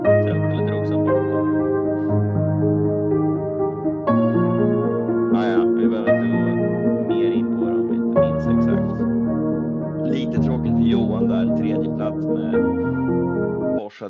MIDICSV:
0, 0, Header, 1, 2, 480
1, 0, Start_track
1, 0, Tempo, 1020408
1, 17, Time_signature, 4, 2, 24, 8
1, 1457, Tempo, 1000000
1, 3377, Tempo, 1083032
1, 4337, Tempo, 1109057
1, 5297, Tempo, 1050788
1, 6352, End_track
2, 0, Start_track
2, 0, Title_t, "Upright piano"
2, 0, Program_c, 0, 0
2, 0, Control_c, 0, 64, 127
2, 21, Note_on_c, 0, 75, 70
2, 26, Control_c, 0, 64, 0
2, 27, Note_on_c, 0, 44, 49
2, 115, Control_c, 0, 64, 127
2, 143, Note_on_c, 0, 51, 33
2, 268, Note_on_c, 0, 56, 37
2, 334, Note_off_c, 0, 51, 0
2, 382, Note_on_c, 0, 63, 36
2, 456, Note_off_c, 0, 56, 0
2, 501, Note_off_c, 0, 75, 0
2, 504, Note_on_c, 0, 72, 58
2, 510, Note_on_c, 0, 67, 39
2, 573, Note_off_c, 0, 63, 0
2, 631, Note_on_c, 0, 63, 34
2, 697, Note_off_c, 0, 67, 0
2, 747, Note_on_c, 0, 67, 42
2, 817, Note_off_c, 0, 63, 0
2, 870, Note_on_c, 0, 63, 38
2, 936, Note_off_c, 0, 67, 0
2, 966, Note_off_c, 0, 44, 0
2, 981, Note_on_c, 0, 44, 45
2, 1056, Note_off_c, 0, 63, 0
2, 1106, Note_on_c, 0, 51, 41
2, 1225, Note_on_c, 0, 56, 37
2, 1294, Note_off_c, 0, 51, 0
2, 1335, Note_on_c, 0, 63, 40
2, 1412, Note_off_c, 0, 56, 0
2, 1462, Note_on_c, 0, 67, 43
2, 1527, Note_off_c, 0, 63, 0
2, 1579, Note_on_c, 0, 63, 39
2, 1651, Note_off_c, 0, 67, 0
2, 1692, Note_on_c, 0, 67, 40
2, 1698, Note_off_c, 0, 72, 0
2, 1768, Note_off_c, 0, 63, 0
2, 1813, Note_on_c, 0, 63, 41
2, 1883, Note_off_c, 0, 67, 0
2, 1914, Note_off_c, 0, 44, 0
2, 1924, Note_on_c, 0, 73, 78
2, 1931, Note_on_c, 0, 46, 59
2, 1932, Note_off_c, 0, 63, 0
2, 1939, Control_c, 0, 64, 0
2, 2016, Control_c, 0, 64, 127
2, 2053, Note_on_c, 0, 53, 40
2, 2167, Note_on_c, 0, 56, 45
2, 2243, Note_off_c, 0, 53, 0
2, 2292, Note_on_c, 0, 58, 40
2, 2359, Note_off_c, 0, 56, 0
2, 2409, Note_on_c, 0, 65, 46
2, 2480, Note_off_c, 0, 58, 0
2, 2517, Note_on_c, 0, 58, 43
2, 2599, Note_off_c, 0, 65, 0
2, 2641, Note_on_c, 0, 65, 43
2, 2713, Note_off_c, 0, 58, 0
2, 2766, Note_on_c, 0, 58, 44
2, 2835, Note_off_c, 0, 65, 0
2, 2866, Note_off_c, 0, 46, 0
2, 2882, Note_off_c, 0, 73, 0
2, 2883, Note_on_c, 0, 75, 75
2, 2887, Note_on_c, 0, 46, 45
2, 2959, Note_off_c, 0, 58, 0
2, 3006, Note_on_c, 0, 53, 43
2, 3130, Note_on_c, 0, 56, 41
2, 3202, Note_off_c, 0, 53, 0
2, 3253, Note_on_c, 0, 58, 40
2, 3327, Note_off_c, 0, 56, 0
2, 3372, Note_on_c, 0, 65, 41
2, 3447, Note_off_c, 0, 58, 0
2, 3486, Note_on_c, 0, 58, 36
2, 3562, Note_off_c, 0, 65, 0
2, 3604, Note_on_c, 0, 65, 37
2, 3680, Note_off_c, 0, 58, 0
2, 3730, Note_on_c, 0, 58, 34
2, 3800, Note_off_c, 0, 65, 0
2, 3835, Note_off_c, 0, 46, 0
2, 3847, Note_on_c, 0, 73, 66
2, 3851, Note_off_c, 0, 75, 0
2, 3851, Note_on_c, 0, 39, 49
2, 3852, Note_off_c, 0, 58, 0
2, 3861, Control_c, 0, 64, 0
2, 3953, Control_c, 0, 64, 127
2, 3977, Note_on_c, 0, 46, 33
2, 4091, Note_on_c, 0, 55, 34
2, 4169, Note_off_c, 0, 46, 0
2, 4217, Note_on_c, 0, 58, 34
2, 4286, Note_off_c, 0, 55, 0
2, 4336, Note_on_c, 0, 63, 37
2, 4409, Note_off_c, 0, 58, 0
2, 4448, Note_on_c, 0, 58, 32
2, 4529, Note_off_c, 0, 63, 0
2, 4575, Note_on_c, 0, 63, 36
2, 4647, Note_off_c, 0, 58, 0
2, 4699, Note_on_c, 0, 58, 30
2, 4771, Note_off_c, 0, 63, 0
2, 4803, Note_off_c, 0, 39, 0
2, 4812, Note_on_c, 0, 39, 39
2, 4893, Note_off_c, 0, 58, 0
2, 4936, Note_on_c, 0, 46, 32
2, 5052, Note_on_c, 0, 55, 32
2, 5129, Note_off_c, 0, 46, 0
2, 5177, Note_on_c, 0, 58, 33
2, 5245, Note_off_c, 0, 55, 0
2, 5292, Note_on_c, 0, 63, 36
2, 5370, Note_off_c, 0, 58, 0
2, 5421, Note_on_c, 0, 58, 32
2, 5493, Note_off_c, 0, 63, 0
2, 5540, Note_on_c, 0, 63, 35
2, 5542, Note_off_c, 0, 73, 0
2, 5620, Note_off_c, 0, 58, 0
2, 5664, Note_on_c, 0, 58, 32
2, 5738, Note_off_c, 0, 63, 0
2, 5765, Note_off_c, 0, 39, 0
2, 5776, Note_on_c, 0, 70, 66
2, 5785, Note_on_c, 0, 41, 46
2, 5786, Note_off_c, 0, 58, 0
2, 5795, Control_c, 0, 64, 0
2, 5879, Control_c, 0, 64, 127
2, 5915, Note_on_c, 0, 48, 30
2, 6027, Note_on_c, 0, 53, 33
2, 6099, Note_off_c, 0, 48, 0
2, 6149, Note_on_c, 0, 56, 37
2, 6214, Note_off_c, 0, 53, 0
2, 6267, Note_on_c, 0, 63, 36
2, 6333, Note_off_c, 0, 56, 0
2, 6352, Note_off_c, 0, 41, 0
2, 6352, Note_off_c, 0, 63, 0
2, 6352, Note_off_c, 0, 70, 0
2, 6352, End_track
0, 0, End_of_file